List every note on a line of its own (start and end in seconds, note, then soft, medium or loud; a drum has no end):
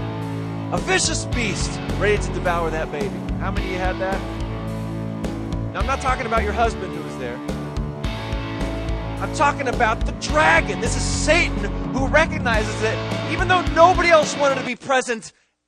0.00 0.57 A1 medium
0.00 1.30 A2 medium
0.00 1.32 E3 medium
0.00 1.33 A3 medium
0.00 1.33 C#4 medium
0.00 1.34 E4 loud
0.00 2.60 A4 medium
0.22 open hi-hat medium
0.76 0.99 A1 medium
0.76 snare loud
0.76 open hi-hat medium
1.04 1.16 A1 loud
1.04 kick medium
1.32 1.79 F#1 medium
1.32 3.56 F#3 medium
1.32 3.57 A3 medium
1.32 3.58 C#4 loud
1.32 3.58 F#4 medium
1.32 kick loud
1.32 open hi-hat medium
1.61 kick medium
1.88 2.81 F#1 medium
1.88 snare loud
1.88 open hi-hat medium
2.04 snare soft
2.17 kick medium
2.45 open hi-hat medium
3.00 3.26 B1 medium
3.00 snare loud
3.00 open hi-hat medium
3.29 3.54 A1 medium
3.29 kick medium
3.56 4.03 A1 medium
3.56 5.78 A2 loud
3.56 5.79 E3 loud
3.56 5.80 A3 loud
3.56 5.81 C#4 medium
3.56 5.79 E4 loud
3.56 kick loud
3.56 open hi-hat medium
3.85 kick medium
4.12 5.05 A1 medium
4.12 snare loud
4.12 open hi-hat medium
4.27 snare soft
4.40 kick medium
4.68 open hi-hat medium
5.23 5.47 A1 medium
5.23 snare loud
5.23 open hi-hat medium
5.52 5.64 A1 loud
5.52 kick medium
5.79 6.27 D2 medium
5.79 8.03 D3 medium
5.79 8.05 A3 medium
5.79 8.03 D4 loud
5.79 8.06 F#4 loud
5.79 kick loud
5.79 open hi-hat medium
6.09 kick medium
6.37 7.30 D2 medium
6.37 snare loud
6.37 open hi-hat medium
6.64 kick medium
6.93 open hi-hat medium
7.48 7.72 D2 medium
7.48 snare loud
7.48 open hi-hat medium
7.76 7.88 D2 loud
7.76 kick medium
8.04 8.51 A1 medium
8.04 10.28 A2 medium
8.04 10.28 E3 medium
8.04 10.28 A3 loud
8.04 10.29 C#4 medium
8.04 10.30 E4 loud
8.04 kick loud
8.04 open hi-hat medium
8.33 kick medium
8.60 9.54 A1 medium
8.60 snare loud
8.60 open hi-hat medium
8.75 snare soft
8.89 kick medium
9.17 open hi-hat medium
9.72 9.96 A1 medium
9.72 snare loud
9.72 open hi-hat medium
10.01 10.13 A1 medium
10.01 kick medium
10.28 10.76 F#1 medium
10.28 12.52 F#3 medium
10.28 12.52 A3 medium
10.28 12.52 C#4 loud
10.28 12.53 F#4 loud
10.28 kick loud
10.28 open hi-hat medium
10.57 kick medium
10.85 11.79 F#1 medium
10.85 snare loud
10.85 open hi-hat medium
11.14 kick medium
11.43 snare medium
11.57 snare medium
11.84 high tom medium
11.97 12.23 F#1 medium
11.97 mid tom medium
12.26 12.51 G#1 medium
12.26 floor tom medium
12.40 floor tom medium
12.53 13.47 A1 loud
12.53 13.09 A2 loud
12.53 12.80 E3 loud
12.53 12.81 A3 loud
12.53 12.81 C#4 loud
12.53 12.82 E4 loud
12.53 kick loud
12.53 crash loud
12.53 crash medium
12.81 13.09 E3 medium
12.81 13.10 A3 medium
12.81 13.10 C#4 medium
12.81 13.11 E4 medium
12.81 snare soft
12.81 crash medium
13.09 14.21 A2 medium
13.09 13.37 E3 medium
13.09 13.25 A3 loud
13.09 13.24 C#4 medium
13.09 13.23 E4 medium
13.09 snare loud
13.09 crash medium
13.23 13.37 A3 medium
13.23 13.38 C#4 medium
13.23 13.38 E4 medium
13.23 snare soft
13.37 muted overdriven electric guitar stroke soft
13.37 kick medium
13.37 crash medium
13.51 13.81 A3 medium
13.51 13.80 C#4 medium
13.51 13.78 E4 medium
13.67 13.90 A1 medium
13.67 kick loud
13.67 crash medium
13.79 13.94 A3 medium
13.79 13.94 C#4 medium
13.79 13.94 E4 medium
13.93 14.21 E3 medium
13.93 14.22 A3 medium
13.93 14.23 C#4 medium
13.93 14.22 E4 medium
13.93 kick medium
13.93 crash medium
14.21 14.64 A2 medium
14.21 14.64 E3 loud
14.21 14.37 A3 loud
14.21 14.36 C#4 loud
14.21 14.34 E4 loud
14.21 snare loud
14.21 crash medium
14.35 14.65 A3 medium
14.35 14.64 C#4 medium
14.35 14.62 E4 medium
14.50 crash medium
14.63 14.68 C#4 medium
14.63 14.68 E4 medium